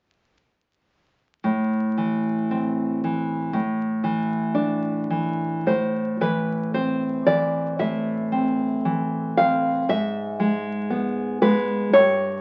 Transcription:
1.44 3.50 A2 soft
1.97 3.03 E3 soft
2.51 3.54 C4 soft
3.04 3.54 E3 soft
3.53 5.64 A2 medium
4.04 5.09 E3 soft
4.55 5.67 D4 soft
5.10 5.67 E3 soft
5.67 7.75 A2 soft
5.67 6.19 C5 medium
6.21 7.25 E3 soft
6.21 6.72 B4 medium
6.74 8.31 C4 soft
6.74 7.25 C5 medium
7.26 8.84 E3 soft
7.26 7.77 D5 medium
7.79 9.83 A2 soft
7.79 9.32 E5 medium
8.32 9.37 C4 soft
8.85 9.87 E3 soft
9.37 9.88 C4 soft
9.37 9.85 F5 medium
9.89 11.88 G#2 medium
9.89 11.36 E5 medium
10.40 11.40 G#3 soft
10.90 11.91 B3 soft
11.42 11.92 G#3 soft
11.42 11.90 B4 medium
11.93 12.40 G2 medium
11.93 12.40 C#5 medium

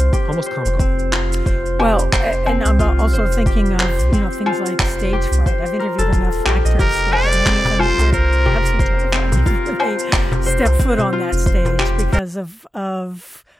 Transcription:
0.00 0.79 C4 loud
0.00 1.12 F4 medium
0.00 0.12 G4 medium
0.00 0.46 C5 medium
0.13 1.79 G4 loud
0.13 kick loud
0.13 shaker medium
0.32 shaker soft
0.46 1.46 C5 medium
0.65 1.42 F1 loud
0.65 shaker medium
0.79 2.46 C4 medium
0.79 kick loud
0.79 shaker medium
0.99 shaker soft
1.13 2.79 F4 medium
1.13 clap medium
1.32 shaker medium
1.46 2.08 F1 medium
1.46 2.12 C5 medium
1.46 kick loud
1.46 shaker medium
1.66 shaker soft
1.79 3.46 G4 loud
1.79 low woodblock medium
1.99 shaker medium
2.13 2.59 F1 loud
2.13 3.13 C5 medium
2.13 kick loud
2.13 clap medium
2.13 shaker medium
2.32 shaker soft
2.46 4.12 C4 loud
2.46 low woodblock medium
2.65 3.14 C2 medium
2.65 shaker medium
2.79 4.46 F4 loud
2.79 kick loud
2.79 shaker medium
2.99 shaker soft
3.12 4.00 F1 loud
3.12 3.79 C5 medium
3.32 shaker medium
3.46 5.12 G4 medium
3.46 kick loud
3.46 shaker medium
3.66 shaker soft
3.80 4.79 C5 medium
3.80 clap medium
3.98 4.10 C2 medium
3.98 shaker medium
4.13 7.13 C4 medium
4.13 kick loud
4.13 shaker medium
4.33 shaker soft
4.46 6.12 F4 medium
4.46 low woodblock medium
4.66 shaker medium
4.79 5.26 F1 loud
4.79 5.46 C5 medium
4.79 kick loud
4.79 clap medium
4.79 shaker medium
4.99 shaker soft
5.13 6.45 G4 medium
5.31 5.43 C2 medium
5.31 shaker medium
5.46 7.12 C5 medium
5.46 kick loud
5.46 shaker medium
5.66 shaker soft
5.79 6.04 A#4 medium
5.98 6.12 F1 loud
5.98 8.18 A4 medium
5.98 shaker medium
6.12 6.40 D#1 medium
6.12 7.79 F4 medium
6.12 kick loud
6.12 shaker medium
6.32 shaker soft
6.46 6.61 A#1 medium
6.46 6.78 G4 loud
6.46 clap medium
6.65 6.76 A#1 loud
6.65 8.43 D#5 medium
6.65 shaker medium
6.79 7.42 F1 loud
6.79 8.45 G4 loud
6.79 7.14 A#4 medium
6.79 kick medium
6.79 darbuka ka medium
6.79 shaker medium
6.99 shaker soft
7.12 8.12 C5 medium
7.12 7.81 D5 loud
7.12 darbuka ka medium
7.12 low woodblock medium
7.32 shaker medium
7.46 7.92 F1 loud
7.46 9.12 C4 medium
7.46 kick loud
7.46 clap medium
7.46 shaker soft
7.65 darbuka tek medium
7.65 darbuka dum medium
7.65 shaker soft
7.79 9.46 F4 loud
7.79 8.12 C5 medium
7.79 low woodblock medium
7.98 8.47 C2 medium
7.98 darbuka ka soft
7.98 darbuka tek soft
7.98 shaker medium
8.12 9.09 A#4 medium
8.12 8.79 C5 medium
8.12 kick loud
8.12 shaker medium
8.33 shaker soft
8.46 9.33 F1 loud
8.46 10.12 G4 medium
8.46 darbuka ka medium
8.46 darbuka dum medium
8.66 shaker medium
8.79 9.79 C5 medium
8.79 kick loud
8.79 shaker medium
8.99 shaker soft
9.12 10.79 C4 medium
9.12 clap medium
9.32 9.43 C2 medium
9.32 darbuka dum medium
9.32 shaker medium
9.46 11.12 F4 loud
9.46 kick medium
9.46 darbuka ka medium
9.46 shaker medium
9.66 shaker soft
9.79 10.46 C5 medium
9.79 darbuka ka medium
9.79 low woodblock medium
9.99 shaker medium
10.13 10.59 F1 loud
10.13 11.79 G4 medium
10.13 kick loud
10.13 clap medium
10.13 shaker medium
10.32 darbuka tek medium
10.32 darbuka dum loud
10.32 shaker soft
10.46 11.45 C5 medium
10.46 darbuka ka soft
10.65 10.77 C2 medium
10.65 darbuka ka soft
10.65 darbuka tek soft
10.65 shaker medium
10.79 12.19 C4 loud
10.79 kick loud
10.79 shaker medium
10.98 darbuka dum medium
10.98 shaker soft
11.13 12.19 F4 medium
11.32 12.08 F1 medium
11.32 shaker medium
11.46 12.12 C5 medium
11.46 kick loud
11.46 shaker medium
11.65 darbuka tek medium
11.65 darbuka dum medium
11.65 shaker soft
11.79 12.19 G4 loud
11.79 clap medium
11.99 shaker medium
12.12 12.19 F1 loud
12.12 12.19 A#4 medium
12.12 12.19 C5 medium
12.12 kick medium
12.12 darbuka ka medium
12.12 shaker soft

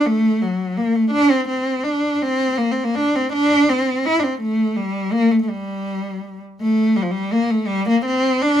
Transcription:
0.06 0.43 A3 loud
0.42 0.79 F#3 medium
0.77 0.97 A#3 medium
0.96 1.11 A3 medium
1.11 1.32 D4 loud
1.30 1.48 C4 medium
1.48 1.85 C4 medium
1.84 2.15 D4 medium
2.15 2.24 D4 medium
2.22 2.59 C4 medium
2.58 2.73 A#3 medium
2.71 2.86 C4 medium
2.84 2.97 A#3 medium
2.95 3.18 D4 medium
3.16 3.32 C4 medium
3.33 3.71 D4 loud
3.69 4.07 C4 medium
4.06 4.21 E4 loud
4.20 4.40 C4 medium
4.20 4.25 D4 medium
4.41 4.78 A3 medium
4.76 5.14 G3 medium
5.13 5.33 A#3 loud
5.31 5.41 A3 medium
5.42 5.51 A3 medium
5.50 6.41 G3 medium
6.62 6.98 A3 loud
6.96 7.04 G3 medium
7.03 7.13 F3 medium
7.11 7.34 G3 medium
7.33 7.52 A#3 loud
7.51 7.69 A3 medium
7.67 7.86 G3 loud
7.89 8.03 A#3 medium
8.06 8.44 C4 loud
8.42 8.60 D4 loud

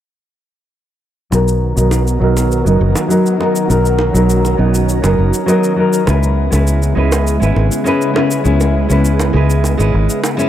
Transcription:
1.31 1.73 B1 medium
1.31 6.04 D#3 medium
1.31 1.73 F#3 medium
1.31 1.73 B3 medium
1.31 3.68 B3 medium
1.31 1.74 D#4 medium
1.31 6.04 F#4 medium
1.31 6.04 A#4 medium
1.31 1.75 A#4 medium
1.31 high bongo soft
1.31 shaker soft
1.48 shaker soft
1.75 2.18 B1 medium
1.75 2.17 F#3 medium
1.75 2.18 B3 medium
1.75 2.18 D#4 medium
1.75 2.19 A#4 medium
1.75 shaker medium
1.91 high bongo medium
1.91 shaker soft
2.07 shaker soft
2.20 2.62 B1 medium
2.20 2.62 F#3 medium
2.20 2.62 B3 medium
2.20 2.63 D#4 medium
2.20 2.63 A#4 medium
2.37 high bongo soft
2.37 shaker medium
2.52 shaker soft
2.64 2.78 F#1 medium
2.64 3.06 F#3 medium
2.64 3.07 B3 medium
2.64 3.07 D#4 medium
2.64 3.08 A#4 medium
2.64 shaker soft
2.81 2.93 F#1 medium
2.95 high bongo medium
2.95 shaker medium
3.08 3.36 F#3 medium
3.08 3.36 B3 medium
3.08 3.37 D#4 medium
3.08 3.37 A#4 medium
3.08 shaker soft
3.26 shaker soft
3.38 3.65 F#3 medium
3.38 3.66 B3 medium
3.38 3.67 D#4 medium
3.38 3.67 A#4 medium
3.38 high bongo soft
3.56 shaker medium
3.68 4.11 B1 medium
3.68 4.10 F#3 medium
3.68 4.11 B3 medium
3.68 6.05 C#4 medium
3.68 4.11 D#4 medium
3.68 4.12 A#4 medium
3.68 shaker soft
3.85 shaker soft
3.99 high bongo medium
4.13 4.55 B1 medium
4.13 4.55 F#3 medium
4.13 4.55 B3 medium
4.13 4.56 D#4 medium
4.13 4.56 A#4 medium
4.13 shaker medium
4.30 shaker soft
4.45 high bongo soft
4.45 shaker soft
4.57 5.00 B1 medium
4.57 4.99 F#3 medium
4.57 5.00 B3 medium
4.57 5.00 D#4 medium
4.57 5.01 A#4 medium
4.75 shaker medium
4.89 shaker soft
5.02 5.16 F#1 medium
5.02 5.44 F#3 medium
5.02 5.44 B3 medium
5.02 5.45 D#4 medium
5.02 5.46 A#4 medium
5.02 high bongo medium
5.02 shaker soft
5.19 5.31 F#1 medium
5.34 shaker medium
5.46 5.73 F#3 medium
5.46 5.74 B3 medium
5.46 5.74 D#4 medium
5.46 5.75 A#4 medium
5.46 high bongo soft
5.46 shaker soft
5.64 shaker soft
5.76 6.03 F#3 medium
5.76 6.04 B3 medium
5.76 6.04 D#4 medium
5.76 6.05 A#4 medium
5.93 shaker medium
6.06 6.48 C#2 medium
6.06 10.48 C#3 medium
6.06 6.48 G#3 medium
6.06 10.48 G#3 medium
6.06 10.48 B3 medium
6.06 6.48 C#4 medium
6.06 10.48 E4 medium
6.06 6.49 E4 medium
6.06 6.50 B4 medium
6.06 high bongo medium
6.06 shaker soft
6.23 shaker soft
6.51 6.93 C#2 medium
6.51 6.92 G#3 medium
6.51 6.93 C#4 medium
6.51 6.94 E4 medium
6.51 6.94 B4 medium
6.51 high bongo medium
6.51 shaker medium
6.67 shaker soft
6.83 shaker soft
6.95 7.37 C#2 medium
6.95 7.37 G#3 medium
6.95 7.38 C#4 medium
6.95 7.38 E4 medium
6.95 7.39 B4 medium
7.12 high bongo medium
7.12 shaker medium
7.27 shaker soft
7.40 7.54 G#1 medium
7.40 7.81 G#3 medium
7.40 7.82 C#4 medium
7.40 7.82 E4 medium
7.40 7.83 B4 medium
7.40 shaker soft
7.56 7.69 G#1 medium
7.56 high bongo soft
7.72 shaker medium
7.84 8.11 G#3 medium
7.84 8.12 C#4 medium
7.84 8.12 E4 medium
7.84 8.13 B4 medium
7.84 shaker soft
8.02 shaker soft
8.14 8.41 G#3 medium
8.14 8.41 C#4 medium
8.14 8.42 E4 medium
8.14 8.42 B4 medium
8.14 high bongo medium
8.31 shaker medium
8.44 8.86 C#2 medium
8.44 8.86 G#3 medium
8.44 8.86 C#4 medium
8.44 8.87 E4 medium
8.44 8.87 B4 medium
8.44 shaker soft
8.61 high bongo medium
8.61 shaker soft
8.88 9.31 C#2 medium
8.88 9.30 G#3 medium
8.88 9.31 C#4 medium
8.88 9.31 E4 medium
8.88 9.32 B4 medium
8.88 shaker medium
9.05 shaker medium
9.19 high bongo medium
9.19 shaker soft
9.33 9.75 C#2 medium
9.33 9.75 G#3 medium
9.33 9.75 C#4 medium
9.33 9.76 E4 medium
9.33 9.77 B4 medium
9.50 shaker medium
9.64 high bongo soft
9.64 shaker soft
9.77 9.91 G#1 medium
9.77 10.19 G#3 medium
9.77 10.20 C#4 medium
9.77 10.20 E4 medium
9.77 10.21 B4 medium
9.77 shaker soft
9.94 10.06 G#1 medium
10.10 shaker medium
10.24 high bongo medium
10.24 shaker soft
10.37 10.48 G#3 medium
10.37 10.48 C#4 medium
10.37 10.48 E4 medium
10.37 10.48 B4 medium
10.37 shaker soft

